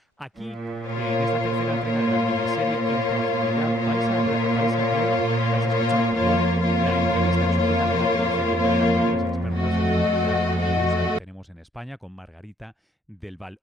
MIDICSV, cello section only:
0, 0, Header, 1, 2, 480
1, 0, Start_track
1, 0, Key_signature, -5, "minor"
1, 0, Tempo, 1001669
1, 173, Time_signature, 3, 2, 24, 8
1, 1127, Tempo, 955414
1, 3527, Tempo, 974026
1, 4487, Tempo, 1029160
1, 5471, End_track
2, 0, Start_track
2, 0, Title_t, "Cello section"
2, 0, Program_c, 0, 48
2, 174, Note_on_c, 0, 46, 27
2, 603, Note_off_c, 0, 46, 0
2, 661, Note_on_c, 0, 46, 30
2, 1073, Note_off_c, 0, 46, 0
2, 1130, Note_on_c, 0, 46, 29
2, 1559, Note_off_c, 0, 46, 0
2, 1616, Note_on_c, 0, 46, 33
2, 2040, Note_off_c, 0, 46, 0
2, 2098, Note_on_c, 0, 46, 37
2, 2515, Note_off_c, 0, 46, 0
2, 2569, Note_on_c, 0, 46, 40
2, 2990, Note_off_c, 0, 46, 0
2, 3044, Note_on_c, 0, 41, 39
2, 3468, Note_off_c, 0, 41, 0
2, 3521, Note_on_c, 0, 41, 44
2, 3945, Note_off_c, 0, 41, 0
2, 3998, Note_on_c, 0, 41, 42
2, 4426, Note_off_c, 0, 41, 0
2, 4481, Note_on_c, 0, 41, 39
2, 4900, Note_off_c, 0, 41, 0
2, 4955, Note_on_c, 0, 41, 39
2, 5386, Note_off_c, 0, 41, 0
2, 5440, Note_on_c, 0, 41, 32
2, 5471, Note_off_c, 0, 41, 0
2, 5471, End_track
0, 0, End_of_file